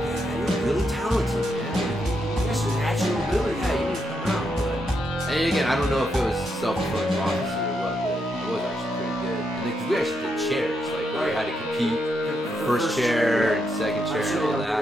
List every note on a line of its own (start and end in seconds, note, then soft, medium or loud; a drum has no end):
0.00 0.43 E1 loud
0.00 1.42 E2 medium
0.00 2.34 G#3 medium
0.00 0.47 B3 medium
0.00 4.85 E4 medium
0.00 4.85 G4 medium
0.00 2.06 A#4 loud
0.15 closed hi-hat medium
0.15 maracas medium
0.32 maracas soft
0.47 0.62 E2 medium
0.47 2.02 B3 medium
0.47 snare loud
0.47 closed hi-hat medium
0.47 maracas loud
0.63 0.92 C#2 medium
0.78 1.39 E3 medium
0.78 kick medium
0.78 closed hi-hat medium
0.78 maracas medium
1.10 1.40 B1 medium
1.10 1.72 G#3 medium
1.10 kick medium
1.10 closed hi-hat medium
1.10 maracas loud
1.27 maracas soft
1.41 2.36 E3 medium
1.41 closed hi-hat medium
1.41 maracas medium
1.58 maracas soft
1.73 1.88 E1 medium
1.73 2.36 G#3 medium
1.73 snare loud
1.73 closed hi-hat medium
1.73 maracas medium
1.88 2.32 G#1 medium
1.88 maracas soft
2.03 2.36 B3 medium
2.03 2.98 B4 medium
2.03 kick medium
2.03 closed hi-hat medium
2.03 maracas medium
2.20 maracas soft
2.35 2.95 A1 loud
2.35 3.93 A2 medium
2.35 4.86 A3 medium
2.35 4.86 C#4 medium
2.35 kick medium
2.35 closed hi-hat medium
2.35 maracas medium
2.68 closed hi-hat medium
2.68 maracas medium
2.84 maracas soft
2.98 3.14 A2 medium
2.98 4.55 C#4 medium
2.98 3.44 D#5 medium
2.98 snare loud
2.98 closed hi-hat medium
2.98 maracas medium
3.15 3.44 F#1 medium
3.15 snare soft
3.30 3.93 E3 medium
3.30 kick medium
3.30 closed hi-hat medium
3.30 maracas medium
3.44 3.58 C#5 medium
3.49 maracas soft
3.61 3.92 E2 loud
3.61 4.24 B3 medium
3.61 4.27 C#5 medium
3.61 kick medium
3.61 closed hi-hat medium
3.61 maracas medium
3.79 maracas soft
3.94 4.87 E3 medium
3.94 closed hi-hat medium
4.10 maracas soft
4.25 4.40 A1 medium
4.25 4.89 B3 medium
4.25 4.88 B4 loud
4.25 snare medium
4.25 closed hi-hat medium
4.25 maracas medium
4.41 4.84 A1 loud
4.56 4.88 C#4 medium
4.56 kick medium
4.56 closed hi-hat medium
4.56 maracas medium
4.73 maracas soft
4.88 5.47 F1 loud
4.88 5.80 F3 medium
4.88 6.13 G3 medium
4.88 6.14 C4 medium
4.88 6.13 F4 medium
4.88 6.06 C5 loud
4.88 6.14 C5 medium
4.88 kick medium
4.88 closed hi-hat medium
4.88 maracas medium
5.04 maracas soft
5.19 closed hi-hat medium
5.19 maracas medium
5.35 maracas soft
5.50 5.66 F2 medium
5.50 6.14 C4 medium
5.50 snare loud
5.50 closed hi-hat medium
5.50 maracas medium
5.66 5.96 D2 medium
5.66 maracas soft
5.82 6.14 F3 medium
5.82 kick medium
5.82 closed hi-hat medium
5.82 maracas medium
5.99 maracas soft
6.06 6.74 B4 loud
6.12 6.43 F#1 medium
6.12 7.40 F#2 medium
6.12 7.39 F#3 medium
6.12 7.40 C#4 medium
6.12 7.40 E4 medium
6.12 7.40 A#4 medium
6.12 kick medium
6.12 closed hi-hat medium
6.12 maracas medium
6.30 maracas soft
6.45 7.40 E3 medium
6.45 closed hi-hat medium
6.45 maracas medium
6.61 maracas soft
6.76 6.91 F#1 medium
6.76 7.40 A#3 medium
6.76 7.42 C#5 loud
6.76 snare medium
6.76 maracas medium
6.92 7.36 F#2 medium
6.92 snare medium
6.92 maracas soft
7.08 7.40 C#4 medium
7.08 snare medium
7.08 maracas medium
7.24 snare medium
7.24 maracas soft
7.38 8.32 B2 medium
7.38 8.33 F#3 medium
7.38 9.90 F#3 medium
7.38 8.32 B3 loud
7.38 9.90 D#4 medium
7.38 8.05 F5 loud
7.38 9.90 B5 medium
8.04 8.68 D#5 loud
8.33 9.91 B2 medium
8.33 9.91 F#3 medium
8.33 9.90 B3 medium
8.66 9.63 D5 loud
9.61 9.92 C5 medium
9.91 10.85 D#3 medium
9.91 12.44 D#3 medium
9.91 10.86 A#3 loud
9.91 12.43 A#3 medium
9.91 14.65 D#4 medium
9.91 10.86 D#4 loud
9.91 10.07 A#4 loud
9.91 12.43 A#4 medium
10.24 10.58 G#4 medium
10.57 11.23 A#4 medium
10.86 12.44 D#3 medium
10.86 12.44 A#3 medium
10.86 14.36 D#4 medium
11.21 11.53 C5 medium
11.52 11.59 A#4 loud
11.57 11.67 C5 medium
11.65 11.82 A#4 medium
11.82 12.48 A#4 loud
12.44 13.37 G#2 medium
12.44 13.39 D#3 medium
12.44 14.65 G#3 medium
12.44 13.39 G#3 loud
12.44 14.65 C4 medium
12.44 13.11 C5 loud
13.10 13.71 D#5 medium
13.40 14.65 G#2 medium
13.40 14.65 D#3 medium
13.40 14.65 G#3 medium
13.71 14.13 D#5 loud
14.13 14.36 D5 loud
14.35 14.65 C5 loud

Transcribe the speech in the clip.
Hey man, you're really talented, man. Like you, you You got some to, natural ability. yeah, you need to come out. But and again, I don't know if it was self fulfilling prophecy or what, but I was actually pretty good. And because we actually did chairs, like where Oh, we yeah. had to compete For, for, first, chair, yeah. and second chair sure and all that.